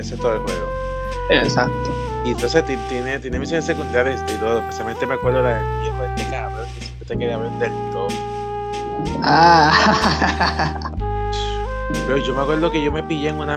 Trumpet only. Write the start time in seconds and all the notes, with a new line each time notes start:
0.19 B4
0.49 C5
1.14 B4
2.08 A4
2.35 F4
2.40 G4
3.36 G4
4.96 B4
5.28 A4
5.92 G4
7.17 G#4
9.08 A#4
9.72 A4
10.05 G4
11.01 G#4
11.66 C5
12.61 A#4
12.93 G4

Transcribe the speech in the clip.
es todo el juego. Exacto. Y entonces tiene, tiene misiones secundarias y todo. Especialmente me acuerdo del viejo este cabrón que siempre te quería vender todo. Ah. Pero yo me acuerdo que yo me pillé en una